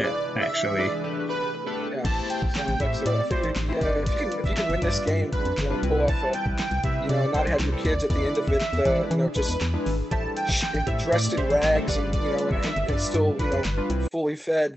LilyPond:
<<
  \new Staff \with { instrumentName = "Supersaw synth" } { \time 4/4 \key a \minor \tempo 4 = 119 d''8 r16 e''16 e''8 d''16 r8. b'8 r4 | a''8 g''8 g''8 e''16 r16 d''8 c''16 r8. d''16 r16 | d''8 r16 e''16 e''8 d''16 r8. b'8 r4 | a''8 g''8 g''8 e''16 r16 d''8 c''16 r8. d''16 r16 |
d''8 r16 e''16 e''8 d''16 r8. b'8 r4 | a''8 g''8 g''8 e''16 r16 d''8 c''16 r8. d''16 r16 | d''8 r16 e''16 e''8 d''16 r8. b'8 r4 | }
  \new Staff \with { instrumentName = "Clean electric guitar" } { \time 4/4 \key a \minor <d' gis' b'>8 r16 <d' gis' b'>16 r8 <d' gis' b'>16 <d' gis' b'>16 r4 r16 <d' a' b'>16 <d' a' b'>16 r16 | r1 | r1 | r1 |
r1 | <g' c'' e''>8 r16 <g' c'' e''>16 r8 <g' c'' e''>16 <g' c'' e''>16 r8 <g' c'' e''>8 r16 <g' c'' e''>16 <g' b' f''>8 | r1 | }
  \new Staff \with { instrumentName = "Analog polysynth" } { \time 4/4 \key a \minor <gis d' e' b'>8. r8. <gis d' e' b'>8 <a d' g' b'>8 <a d' g' b'>8 r16 <a d' g' b'>8 r16 | <a e' g' c''>8. r8. <a e' g' c''>8 r8 <a e' g' c''>8 r16 <a e' g' c''>16 <g d' f' b'>8~ | <g d' f' b'>4 r8 <g d' f' b'>8 r8 <g d' f' b'>8 r16 <g d' f' b'>16 <g c' e' b'>8~ | <g c' e' b'>4 r8 <g c' e' b'>8 r8 <g c' e' b'>8 r16 <g c' e' a'>8 r16 |
<gis d' e' b'>8. r8. <gis d' e' b'>8 r8 <gis d' e' b'>8 r16 <gis d' e' b'>8 r16 | <g c' e' a'>8. r8. <g c' e' a'>8 r8 <g c' e' a'>8 r16 <g c' e' a'>16 <g d' f' b'>8~ | <g d' f' b'>4 r8 <g d' f' b'>8 r8 <g d' f' d''>8 r16 <g d' f' b'>16 <g c' e' b'>8 | }
  \new Staff \with { instrumentName = "Ambient pad" } { \time 4/4 \key a \minor <e d' gis'>2 <a b g'>2 | <a c' g'>2.~ <a c' g'>8 <g f' b'>8~ | <g f' b'>2.~ <g f' b'>8 <c e' b'>8~ | <c e' b'>1 |
<e d' gis'>1 | <a c' g'>2.~ <a c' g'>8 <g f' b'>8~ | <g f' b'>2.~ <g f' b'>8 <c e' b'>8 | }
  \new Staff \with { instrumentName = "FM bass" } { \clef bass \time 4/4 \key a \minor r1 | a,,8 r16 a,,16 r16 a,,16 a,8 a,8 r16 a,,16 a,,8 g,,8~ | g,,8 r16 g,,16 r16 g,,16 g,8 g,8 r16 f,16 g,,8 c,8~ | c,8 r16 c,16 r16 c,16 c8 c8 r16 c,16 c,8 dis,8 |
e,8 r16 e,16 r16 e,16 e8 e8 r16 e,16 e,8 gis,,8 | a,,8 r16 a,,16 r16 a,,16 a,8 a,8 r16 a,,16 a,,8 g,,8~ | g,,8 r16 g,,16 r16 g,,16 g,8 g,8 r16 f,16 g,,8 c,8 | }
  \new DrumStaff \with { instrumentName = "Drums" } \drummode { \time 4/4 r4 r4 r4 r4 | <cymc hh bd>8 hh16 bd16 <hc hh sn>16 hh16 <hh bd>8 hh8 <hh bd>16 hh16 <hc hh sn>8 <hh bd>8 | <hh bd>8 hh16 bd16 <hc hh sn>16 hh16 <hh bd>8 hh8 <hh bd>16 hh16 <hc hh sn>8 hh8 | <hh bd>8 hh16 bd16 <hc hh sn>16 hh16 <hh bd>8 hh8 <hh bd>16 hh16 <hc hh sn>8 <hh bd>8 |
<hh bd>8 hh16 bd16 <hc hh sn>16 hh16 <hh bd>8 hh8 <hh bd>16 hh16 <hc hh sn>8 hho8 | <hh bd>8 hh16 bd16 <hc hh sn>16 hh16 <hh bd>8 hh8 <hh bd>16 hh16 <hc hh sn>8 <hh bd>8 | <hh bd>8 hh16 bd16 <hc hh sn>16 hh16 <hh bd>8 hh8 <hh bd>16 hh16 <hc hh sn>8 hh8 | }
>>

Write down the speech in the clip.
it, actually. Yeah. So I mean, that's uh, I think yeah, if you can if you can win this game, you know, and pull off a, you know, not have your kids at the end of it, uh, you know, just sh- dressed in rags and you know, and, and and still you know fully fed,